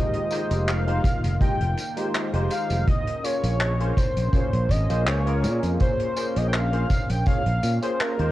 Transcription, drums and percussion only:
0.13 closed hi-hat soft
0.31 closed hi-hat loud
0.31 tambourine medium
0.51 closed hi-hat medium
0.51 tambourine soft
0.68 clap loud
0.68 closed hi-hat medium
0.68 tambourine soft
0.88 closed hi-hat soft
1.04 kick loud
1.04 closed hi-hat loud
1.04 tambourine medium
1.24 closed hi-hat medium
1.24 tambourine soft
1.41 kick loud
1.41 closed hi-hat medium
1.41 tambourine soft
1.61 closed hi-hat soft
1.77 closed hi-hat medium
1.77 tambourine medium
1.97 closed hi-hat medium
1.97 tambourine soft
2.14 clap loud
2.14 closed hi-hat medium
2.14 tambourine soft
2.34 closed hi-hat soft
2.50 closed hi-hat medium
2.50 tambourine medium
2.70 closed hi-hat medium
2.70 tambourine soft
2.88 kick loud
2.88 closed hi-hat medium
2.88 tambourine soft
3.07 closed hi-hat soft
3.24 closed hi-hat loud
3.24 tambourine medium
3.44 closed hi-hat medium
3.44 tambourine soft
3.60 clap loud
3.60 closed hi-hat medium
3.60 tambourine soft
3.80 closed hi-hat soft
3.97 kick loud
3.97 closed hi-hat loud
3.97 tambourine medium
4.17 closed hi-hat medium
4.17 tambourine soft
4.33 kick loud
4.33 closed hi-hat medium
4.33 tambourine soft
4.53 closed hi-hat soft
4.69 kick medium
4.69 closed hi-hat medium
4.69 tambourine medium
4.90 closed hi-hat medium
4.90 tambourine soft
5.07 clap loud
5.07 closed hi-hat medium
5.07 tambourine soft
5.27 closed hi-hat soft
5.44 closed hi-hat medium
5.44 tambourine medium
5.63 closed hi-hat medium
5.63 tambourine soft
5.80 kick loud
5.80 closed hi-hat medium
5.80 tambourine soft
6.00 closed hi-hat soft
6.17 closed hi-hat medium
6.17 tambourine medium
6.36 closed hi-hat medium
6.36 tambourine soft
6.53 clap loud
6.53 closed hi-hat medium
6.53 tambourine soft
6.73 closed hi-hat soft
6.90 kick medium
6.90 closed hi-hat medium
6.90 tambourine medium
7.09 closed hi-hat medium
7.09 tambourine soft
7.26 kick loud
7.26 closed hi-hat medium
7.26 tambourine soft
7.46 closed hi-hat soft
7.63 closed hi-hat medium
7.63 tambourine medium
7.82 closed hi-hat medium
7.82 tambourine soft
8.00 clap loud
8.00 closed hi-hat medium
8.00 tambourine soft
8.19 closed hi-hat soft

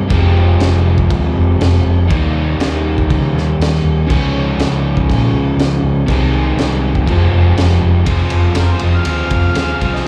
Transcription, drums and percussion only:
0.10 kick loud
0.10 crash medium
0.60 snare loud
0.60 crash medium
0.98 kick medium
1.10 kick medium
1.10 crash medium
1.61 snare loud
1.61 crash medium
1.74 snare soft
2.11 kick loud
2.11 crash medium
2.60 snare loud
2.60 crash medium
2.98 kick medium
3.10 kick medium
3.10 crash medium
3.38 snare soft
3.61 snare loud
3.61 crash medium
3.75 snare soft
4.10 kick loud
4.10 crash medium
4.59 snare loud
4.59 crash medium
4.97 kick medium
5.10 kick medium
5.10 crash medium
5.59 snare loud
5.59 crash medium
6.08 kick loud
6.08 crash medium
6.58 snare loud
6.58 crash medium
6.95 kick medium
7.07 kick loud
7.07 crash medium
7.57 snare loud
7.57 crash medium
7.71 snare soft
8.06 kick loud
8.06 ride loud
8.30 ride medium
8.55 snare loud
8.55 ride loud
8.79 ride medium
9.05 ride medium
9.30 kick medium
9.30 ride medium
9.55 snare loud
9.55 ride medium
9.81 kick medium
9.81 ride medium
9.95 snare soft

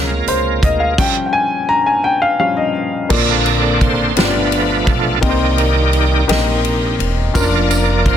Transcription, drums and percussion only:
0.28 closed hi-hat soft
0.63 kick medium
0.63 closed hi-hat soft
0.98 kick loud
0.98 crash medium
3.10 kick loud
3.10 crash loud
3.46 ride soft
3.81 kick medium
3.81 ride soft
4.17 snare loud
4.17 ride medium
4.52 ride soft
4.87 kick medium
4.87 ride soft
5.23 kick loud
5.23 ride medium
5.58 ride soft
5.93 ride soft
6.29 snare loud
6.29 ride medium
6.65 ride soft
7.00 ride soft
7.35 kick loud
7.35 ride medium
7.35 tambourine medium
7.71 ride soft
7.71 tambourine medium
8.06 kick medium
8.06 ride soft

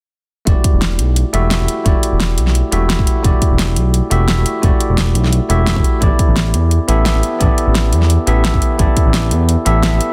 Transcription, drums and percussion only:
0.47 kick loud
0.47 closed hi-hat medium
0.64 kick loud
0.64 closed hi-hat medium
0.82 snare loud
0.82 closed hi-hat medium
0.99 closed hi-hat medium
1.16 closed hi-hat medium
1.34 closed hi-hat medium
1.51 snare loud
1.51 closed hi-hat medium
1.68 closed hi-hat medium
1.86 kick loud
1.86 closed hi-hat medium
2.03 closed hi-hat medium
2.20 snare loud
2.20 closed hi-hat medium
2.38 closed hi-hat medium
2.47 snare soft
2.55 closed hi-hat medium
2.72 closed hi-hat medium
2.90 snare loud
2.90 closed hi-hat medium
2.99 kick loud
3.07 closed hi-hat medium
3.24 kick loud
3.24 closed hi-hat medium
3.42 kick loud
3.42 closed hi-hat medium
3.59 snare loud
3.59 closed hi-hat medium
3.76 closed hi-hat medium
3.94 closed hi-hat medium
4.11 closed hi-hat medium
4.28 snare loud
4.28 closed hi-hat medium
4.46 closed hi-hat medium
4.63 kick loud
4.63 closed hi-hat medium
4.80 closed hi-hat medium
4.98 snare loud
4.98 closed hi-hat medium
5.15 closed hi-hat medium
5.24 snare soft
5.33 closed hi-hat medium
5.50 closed hi-hat medium
5.67 snare loud
5.67 closed hi-hat medium
5.76 kick loud
5.84 closed hi-hat medium
6.02 kick loud
6.02 closed hi-hat medium
6.19 kick loud
6.19 closed hi-hat medium
6.36 snare loud
6.36 closed hi-hat medium
6.54 closed hi-hat medium
6.71 closed hi-hat medium
6.89 closed hi-hat medium
7.06 snare loud
7.06 closed hi-hat medium
7.23 closed hi-hat medium
7.41 kick loud
7.41 closed hi-hat medium
7.58 closed hi-hat medium
7.75 snare loud
7.75 closed hi-hat medium
7.93 closed hi-hat medium
8.02 snare soft
8.10 closed hi-hat medium
8.27 closed hi-hat medium
8.45 snare loud
8.45 closed hi-hat medium
8.54 kick loud
8.62 closed hi-hat medium
8.79 kick loud
8.79 closed hi-hat medium
8.97 kick medium
8.97 closed hi-hat medium
9.14 snare loud
9.14 closed hi-hat medium
9.31 closed hi-hat medium
9.49 closed hi-hat medium
9.66 closed hi-hat medium
9.83 snare loud
9.83 closed hi-hat medium
10.01 closed hi-hat medium

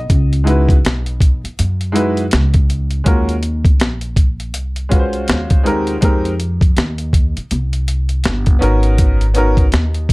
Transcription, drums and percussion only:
0.10 kick loud
0.10 closed hi-hat medium
0.33 closed hi-hat soft
0.47 closed hi-hat medium
0.69 kick medium
0.69 closed hi-hat soft
0.85 snare loud
0.85 closed hi-hat medium
1.06 closed hi-hat soft
1.21 kick medium
1.21 closed hi-hat medium
1.45 closed hi-hat medium
1.59 closed hi-hat medium
1.81 closed hi-hat soft
1.96 closed hi-hat medium
2.17 closed hi-hat soft
2.31 snare loud
2.31 closed hi-hat medium
2.54 kick medium
2.54 closed hi-hat medium
2.70 closed hi-hat medium
2.91 closed hi-hat soft
3.06 kick loud
3.06 closed hi-hat medium
3.29 closed hi-hat soft
3.43 closed hi-hat medium
3.65 kick loud
3.65 closed hi-hat soft
3.80 snare loud
3.80 closed hi-hat medium
4.01 closed hi-hat soft
4.16 kick medium
4.16 closed hi-hat medium
4.40 closed hi-hat soft
4.54 closed hi-hat medium
4.76 closed hi-hat soft
4.91 kick medium
4.91 closed hi-hat medium
5.13 closed hi-hat soft
5.28 snare loud
5.28 closed hi-hat medium
5.50 kick medium
5.50 closed hi-hat medium
5.66 closed hi-hat medium
5.87 closed hi-hat soft
6.02 kick loud
6.02 closed hi-hat medium
6.25 closed hi-hat soft
6.40 closed hi-hat medium
6.61 kick medium
6.61 closed hi-hat soft
6.77 snare loud
6.77 closed hi-hat medium
6.98 closed hi-hat soft
7.13 kick medium
7.13 closed hi-hat medium
7.37 closed hi-hat medium
7.51 closed hi-hat medium
7.73 closed hi-hat medium
7.88 closed hi-hat medium
8.09 closed hi-hat soft
8.24 snare loud
8.24 closed hi-hat medium
8.46 kick medium
8.46 closed hi-hat medium
8.62 closed hi-hat medium
8.83 closed hi-hat soft
8.98 kick loud
8.98 closed hi-hat medium
9.21 closed hi-hat medium
9.35 closed hi-hat medium
9.57 kick medium
9.57 closed hi-hat soft
9.72 snare loud
9.72 closed hi-hat medium
9.94 closed hi-hat soft
10.09 kick medium

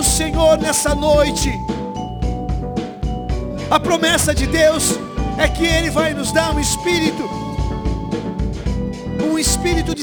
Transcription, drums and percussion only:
0.07 kick medium
0.07 closed hi-hat medium
0.34 kick medium
0.34 closed hi-hat medium
0.61 snare loud
0.61 closed hi-hat medium
0.88 kick medium
0.88 closed hi-hat medium
1.14 kick medium
1.14 closed hi-hat medium
1.41 kick medium
1.41 closed hi-hat medium
1.68 snare loud
1.68 closed hi-hat medium
1.95 closed hi-hat medium
2.22 kick medium
2.22 closed hi-hat medium
2.49 kick medium
2.49 closed hi-hat medium
2.76 snare loud
2.76 closed hi-hat medium
3.03 kick medium
3.03 closed hi-hat medium
3.29 kick medium
3.29 closed hi-hat medium
3.58 snare soft
3.58 closed hi-hat medium
3.84 snare soft
4.02 snare medium
4.19 floor tom medium
4.37 kick loud
4.37 crash medium
4.64 closed hi-hat medium
4.90 snare loud
4.90 closed hi-hat medium
5.18 kick medium
5.18 closed hi-hat medium
5.31 closed hi-hat soft
5.44 kick loud
5.44 closed hi-hat medium
5.71 kick medium
5.71 snare soft
5.71 closed hi-hat medium
5.97 snare loud
5.97 closed hi-hat medium
6.25 open hi-hat soft
6.40 snare soft
6.52 kick loud
6.52 closed hi-hat medium
6.79 closed hi-hat medium
7.05 snare loud
7.05 closed hi-hat loud
7.33 closed hi-hat medium
7.58 kick medium
7.58 closed hi-hat medium
7.85 kick medium
7.85 closed hi-hat medium
8.11 snare loud
8.11 closed hi-hat medium
8.39 kick medium
8.39 closed hi-hat medium
8.53 snare soft
8.53 closed hi-hat medium
8.66 kick loud
8.66 closed hi-hat loud
8.93 closed hi-hat medium
9.19 snare loud
9.19 closed hi-hat medium
9.46 kick medium
9.46 closed hi-hat medium
9.72 kick medium
9.72 closed hi-hat medium

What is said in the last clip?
o Senhor nessa noite. A promessa de Deus é que Ele vai nos dar um espírito, um espírito de